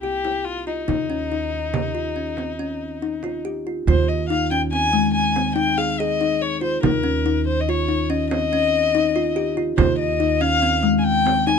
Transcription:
Already playing: upright bass C2
0.02 violin G4, kalimba G4, frame drum
0.25 kalimba E4, frame drum
0.45 violin F4
0.67 violin D#4, kalimba F4
0.88 upright bass D#2, kalimba D#4, frame drum
1.10 kalimba C#4
1.31 kalimba D#4, frame drum
1.53 frame drum
1.74 kalimba G4, frame drum
1.95 kalimba F4
2.16 kalimba C#4
2.37 kalimba C4, frame drum
2.59 kalimba C#4
3.02 kalimba D#4
3.23 kalimba F4, frame drum
3.45 kalimba G4
3.67 kalimba F4
3.87 upright bass D#2, kalimba F4, violin C5, frame drum
4.08 violin D#5
4.29 kalimba D#4, violin F5
4.51 kalimba C#4, violin G5, frame drum
4.72 kalimba C4, violin G#5, frame drum
4.93 kalimba G#3
5.14 violin G#5
5.36 kalimba C4, frame drum
5.56 kalimba D#4, violin G5
5.78 kalimba G#4, violin F5
6.00 kalimba G#4, violin D#5
6.21 kalimba D#4
6.42 violin C#5
6.61 kalimba F4, violin C5, frame drum
6.83 upright bass D#2, kalimba D#4, violin A#4, frame drum
7.03 kalimba C#4
7.26 kalimba D#4
7.47 violin C5, frame drum
7.61 violin D#5
7.67 kalimba F4, violin C#5, frame drum
7.88 kalimba D#4
8.10 kalimba C#4, violin D#5
8.30 kalimba C4, violin D#5, frame drum
8.53 kalimba C#4
8.95 kalimba D#4
9.16 kalimba F4
9.36 kalimba G4
9.57 kalimba F4, frame drum
9.77 upright bass D#2, kalimba F4, violin C5, frame drum
9.99 violin D#5
10.20 kalimba D#4
10.41 kalimba C#4, violin F5, frame drum
10.62 kalimba C4, frame drum
10.83 kalimba G#3
10.98 violin G#5
11.04 violin G5
11.26 kalimba C4, frame drum
11.47 kalimba D#4, violin G#5

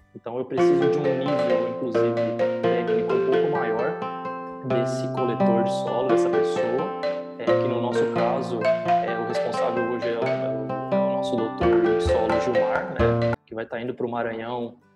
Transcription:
0.57 kora F3, balafon F4
0.80 kora G4, balafon A4
1.04 kora A4, balafon C5
1.26 kora C4, balafon D5
1.32 balafon D5
1.39 balafon D5
1.50 balafon C5, kora C5
1.95 kora A#2, balafon A#4
2.17 balafon D5
2.39 kora A#4, balafon C5
2.63 kora F3, balafon A#4
2.88 balafon A4
3.10 balafon G4, kora C5
3.32 kora F3, balafon A4
3.55 kora G4
3.79 kora A4
4.02 kora C4
4.25 kora C5
4.70 kora C3
5.17 kora C4
5.40 kora G3
5.87 kora D4
6.09 kora F3, balafon F4
6.33 kora G4, balafon A4
6.56 kora A4, balafon C5
6.78 kora C4
7.03 balafon D5
7.47 kora A#2, balafon C5
7.91 kora A#4
7.95 balafon A#4
8.16 kora F3, balafon D5
8.61 kora C5, balafon E5
8.85 kora F3, balafon F5
9.07 kora G4
9.29 kora A4
9.35 balafon D5
9.54 kora C4, balafon C5
9.77 kora C5
10.02 balafon D5
10.22 kora C3
10.26 balafon E5
10.69 kora C4
10.92 kora G3
11.38 kora D4
11.61 kora F3, balafon F4, calabash thump
11.73 calabash click
11.84 kora G4, balafon A4
12.05 kora A4, balafon C5, calabash thump, calabash click
12.30 kora C4, balafon D5, calabash click
12.53 kora C5, balafon C5
12.76 calabash click
12.88 calabash click
12.99 kora A#2, balafon A#4, calabash thump
13.22 balafon D5

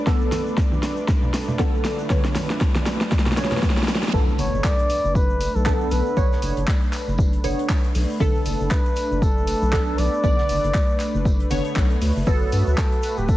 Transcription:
Already playing: analog synth pad A3 D4 B4 D5
0.07 synth stab D3 B3 A4, kick, snare, shaker
0.21 shaker
0.32 snare, open hi-hat, high conga, shaker
0.47 shaker
0.57 kick, snare, shaker
0.72 high conga, shaker
0.83 snare, open hi-hat, shaker
0.97 shaker
1.08 kick, snare, shaker
1.23 low conga, shaker
1.34 snare, open hi-hat, shaker
1.48 low conga, shaker
1.59 synth stab D3 B3 A4, kick, snare, shaker
1.74 shaker
1.85 snare, open hi-hat, shaker
1.99 shaker
2.10 synth stab D3 B3 C#5, kick, snare, shaker
2.24 snare, shaker
2.35 snare, open hi-hat, high conga, shaker
2.50 snare, shaker
2.61 kick, snare, shaker
2.75 snare, high conga, shaker
2.86 snare, open hi-hat, shaker
3.01 snare, shaker
3.12 kick, snare, reverse cymbal, shaker
3.19 snare
3.26 snare, low conga, shaker
3.32 snare
3.37 synth stab D3 B3 C#5, snare, open hi-hat, shaker
3.45 snare
3.51 snare, low conga, shaker
3.57 snare
3.63 kick, snare, shaker
3.70 snare
3.77 snare, shaker
3.83 snare
3.88 snare, open hi-hat, shaker
3.95 snare
4.03 snare, shaker
4.08 snare
4.13 analog synth bass B1, synth stab D3 B3 A4, analog synth pad A3 D4 B4, kick, tambourine, impact, shaker
4.28 shaker
4.38 analog synth bass F#1, muted trumpet C#5, open hi-hat, tambourine, shaker
4.53 analog synth bass F#1, shaker
4.64 muted trumpet D5, kick, snare, clap, tambourine, shaker
4.79 closed hi-hat, shaker
4.90 open hi-hat, tambourine, shaker
5.04 analog synth bass F#1, shaker
5.15 muted trumpet B4, kick, tambourine, shaker
5.30 shaker
5.41 open hi-hat, tambourine, shaker
5.55 analog synth bass B1, muted trumpet A4, shaker
5.66 synth stab D3 B3 A4, muted trumpet A4, kick, snare, clap, tambourine, shaker
5.81 shaker
5.91 analog synth bass B1, muted trumpet B4, open hi-hat, tambourine, shaker
6.06 shaker
6.17 analog synth bass B1, synth stab D3 B3 C#5, kick, tambourine, shaker
6.32 snare, shaker
6.42 analog synth bass F#1, open hi-hat, tambourine, shaker
6.56 analog synth bass F#1, closed hi-hat, shaker
6.67 kick, snare, clap, tambourine, shaker
6.83 shaker
6.93 clap, open hi-hat, tambourine, shaker
7.08 analog synth bass F#1, shaker
7.18 kick, tambourine, shaker
7.33 closed hi-hat, shaker
7.44 analog synth bass F#1, synth stab D3 B3 C#5, open hi-hat, tambourine, shaker
7.59 closed hi-hat, shaker
7.69 kick, snare, clap, tambourine, shaker
7.84 closed hi-hat, shaker
7.95 analog synth bass B1, open hi-hat, shaker
8.10 shaker
8.20 analog synth bass B1, synth stab D3 B3 A4, muted trumpet A4, kick, tambourine, shaker
8.35 shaker
8.46 analog synth bass F#1, open hi-hat, tambourine, shaker
8.60 analog synth bass F#1, shaker
8.71 muted trumpet B4, kick, snare, clap, tambourine, shaker
8.86 closed hi-hat, shaker
8.96 open hi-hat, tambourine, shaker
9.11 analog synth bass F#1, shaker
9.22 muted trumpet A4, kick, tambourine, shaker
9.37 shaker
9.47 open hi-hat, tambourine, shaker
9.62 analog synth bass B1, shaker
9.73 synth stab D3 B3 A4, kick, snare, clap, tambourine, shaker
9.87 shaker
9.98 analog synth bass B1, muted trumpet D5, open hi-hat, tambourine, shaker
10.13 shaker
10.23 analog synth bass B1, synth stab D3 B3 D5, kick, tambourine, shaker
10.38 snare, shaker
10.49 analog synth bass F#1, open hi-hat, tambourine, shaker
10.64 analog synth bass F#1, closed hi-hat, shaker
10.74 kick, snare, clap, tambourine, shaker
10.89 shaker
11.00 clap, open hi-hat, tambourine, shaker
11.14 analog synth bass F#1, shaker
11.25 kick, tambourine, shaker
11.40 closed hi-hat, shaker
11.50 analog synth bass F#1, synth stab D3 B3 C#5, open hi-hat, tambourine, shaker
11.64 closed hi-hat, shaker
11.76 analog synth bass B1, kick, snare, clap, tambourine, shaker
11.90 closed hi-hat, shaker
12.01 analog synth bass D2, open hi-hat, shaker
12.16 analog synth bass F#1, shaker
12.27 analog synth bass G1, synth stab F#3 B3 A4, analog synth pad F#4, kick, tambourine, shaker
12.41 shaker
12.52 analog synth bass G2, open hi-hat, tambourine, shaker
12.67 analog synth bass D2, shaker
12.77 muted trumpet A4, kick, snare, clap, tambourine, shaker
12.92 closed hi-hat, shaker
13.03 open hi-hat, tambourine, shaker
13.17 analog synth bass D1, muted trumpet G4, shaker
13.28 muted trumpet A4, kick, tambourine, shaker

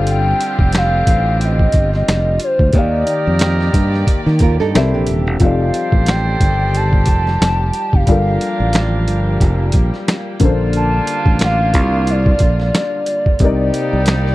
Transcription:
Already playing: fingered electric bass G1, horn section D3 C4 G4, string section D3 G3 C4 F4, upright piano G3 G4 A4 C5 F5
0.07 soft synth lead G5, closed hi-hat
0.41 closed hi-hat
0.59 fingered electric bass F1, kick
0.73 finger snap, snare, closed hi-hat
0.77 soft synth lead F5
1.07 fingered electric bass A1, kick, closed hi-hat
1.41 soft synth lead D#5, closed hi-hat
1.59 kick
1.72 fingered electric bass G1, kick, closed hi-hat
1.93 soft synth lead D#5, snare
2.08 fingered electric bass F1, finger snap, snare, closed hi-hat
2.40 soft synth lead C5, closed hi-hat
2.59 fingered electric bass D2, kick
2.73 fingered electric bass D#2, upright piano D#3 D#4 G4, string section D#3 A#3 G4 D5, horn section D#4 G4 A#4, kick, closed hi-hat
2.77 upright piano D5 F5, soft synth lead D5
3.07 closed hi-hat
3.27 fingered electric bass F2
3.39 finger snap, snare, closed hi-hat
3.61 snare
3.74 fingered electric bass G2, kick, closed hi-hat
3.94 snare
4.07 kick, closed hi-hat
4.26 fingered electric bass D#3, snare
4.39 fingered electric bass D#2, nylon-string guitar F4 A#4, kick, closed hi-hat
4.60 fingered electric bass G2, nylon-string guitar D#4 A4, snare
4.74 fingered electric bass C2, upright piano C3 C4 A#4 D5 E5, string section E3 C4 G4, horn section E4 G4 C5, finger snap, snare, closed hi-hat
4.93 fingered electric bass A#1, nylon-string guitar D4 G4
5.07 fingered electric bass D#1, closed hi-hat
5.27 fingered electric bass E1
5.40 fingered electric bass F1, string section D#3 G3 D5, upright piano F3 C4 D#4 G4 A4, horn section G4 A4 C5, soft synth lead F5, kick, closed hi-hat
5.44 upright piano D5
5.74 closed hi-hat
5.92 fingered electric bass A1, kick
6.06 soft synth lead G5, finger snap, snare, closed hi-hat
6.40 fingered electric bass G1, kick, closed hi-hat
6.75 soft synth lead A5, closed hi-hat
6.93 kick
7.06 fingered electric bass F1, kick, closed hi-hat
7.27 snare
7.41 fingered electric bass F1, finger snap, snare, closed hi-hat
7.73 closed hi-hat
7.93 fingered electric bass F#1, soft synth lead F5, kick
8.06 fingered electric bass G1, string section F3 A#3, upright piano G3 D4 F4 A4, horn section D4 F4 A#4, kick, closed hi-hat
8.11 upright piano A#4
8.41 closed hi-hat
8.60 fingered electric bass A1
8.73 finger snap, snare, closed hi-hat
9.08 fingered electric bass G1, closed hi-hat
9.41 fingered electric bass F1, kick, closed hi-hat
9.72 fingered electric bass A#1, kick, closed hi-hat
9.94 snare
10.08 finger snap, snare, closed hi-hat
10.40 fingered electric bass A#1, upright piano D3 A#3 C#4 A4, string section D3 F4, horn section A#3 D4 F4, kick, closed hi-hat
10.45 upright piano C5
10.49 upright piano D4
10.73 soft synth lead A5, closed hi-hat
11.07 closed hi-hat
11.26 fingered electric bass A1, kick
11.39 soft synth lead F5, finger snap, snare, closed hi-hat
11.74 fingered electric bass C2, kick, closed hi-hat
12.07 soft synth lead D5, closed hi-hat
12.26 kick
12.39 fingered electric bass A#1, kick, closed hi-hat
12.60 snare
12.75 finger snap, snare, closed hi-hat
13.06 closed hi-hat
13.26 kick
13.39 fingered electric bass C2, upright piano C3 C4 D#4, string section C3 A#3 D#4 D5, horn section G3 D#4 G4, kick, closed hi-hat
13.44 upright piano A#4 D5
13.74 closed hi-hat
13.93 fingered electric bass C2
14.06 finger snap, snare, closed hi-hat
14.27 snare

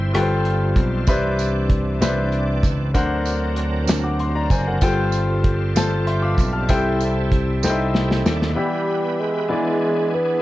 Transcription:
Already playing: slap bass G1, grand piano G2 E4 G4 C5 G5, tonewheel organ G3 C4 E4 C5
0.12 slap bass G1, grand piano G2 F4 A4 B4 G5, tonewheel organ G3 B3 F4 A4, cross-stick, closed hi-hat
0.19 tonewheel organ C4, grand piano C5
0.45 closed hi-hat
0.76 slap bass B1, kick, closed hi-hat
1.07 slap bass C2, grand piano C3 D4 B4 C5 E5, tonewheel organ E3 C4 D4 D5, kick, closed hi-hat, tambourine
1.39 closed hi-hat, tambourine
1.70 kick, closed hi-hat
2.01 slap bass C2, grand piano D4 B4 C5 E5, snare, closed hi-hat, tambourine
2.32 closed hi-hat
2.63 slap bass C#2, kick, closed hi-hat, tambourine
2.94 slap bass D2, grand piano D3 D4 A#4 C5 F#5, tonewheel organ F#3 C4 D4 A#4, kick, closed hi-hat, tambourine
3.25 closed hi-hat, tambourine
3.56 closed hi-hat
3.87 slap bass D2, snare, closed hi-hat, tambourine
4.04 grand piano F#5 D6
4.19 grand piano C6, closed hi-hat
4.35 grand piano D5 A#5
4.50 slap bass F#1, grand piano C5 G#5, kick, closed hi-hat, tambourine
4.67 grand piano A#4 F#5
4.81 slap bass G1, grand piano G2 F4 A4 C5 G5, tonewheel organ G3 C4 F4 G4, kick, closed hi-hat, tambourine
4.88 tonewheel organ A4
5.12 closed hi-hat, tambourine
5.44 kick, closed hi-hat
5.76 slap bass G1, grand piano F4 A4 C5 A5, snare, closed hi-hat, tambourine
6.07 tonewheel organ D5 G5, grand piano E5 C6, closed hi-hat
6.22 tonewheel organ B4 E5, grand piano F5 D6
6.38 slap bass B1, kick, closed hi-hat, tambourine
6.53 tonewheel organ A4 D5, grand piano A5 F6
6.67 slap bass C2, grand piano C3 E4 A4 C5 G5, tonewheel organ G3 C4 E4 A4, kick, closed hi-hat, tambourine
7.00 closed hi-hat, tambourine
7.32 kick, closed hi-hat
7.63 slap bass C2, grand piano D#4 A4 C5 G5, snare, tambourine
7.70 grand piano E4
7.94 tonewheel organ G5, snare
8.11 snare
8.24 slap bass D#2, tonewheel organ D5, snare, tambourine
8.42 snare
8.53 grand piano E3 B3 E4 G4 E5, bassoon G3, tonewheel organ B3 E4 G4 B4
9.21 bassoon G#3
9.48 tonewheel organ E3 B3 D4 G#4, grand piano E3 B3 E4 G#4 D5
10.14 bassoon B3

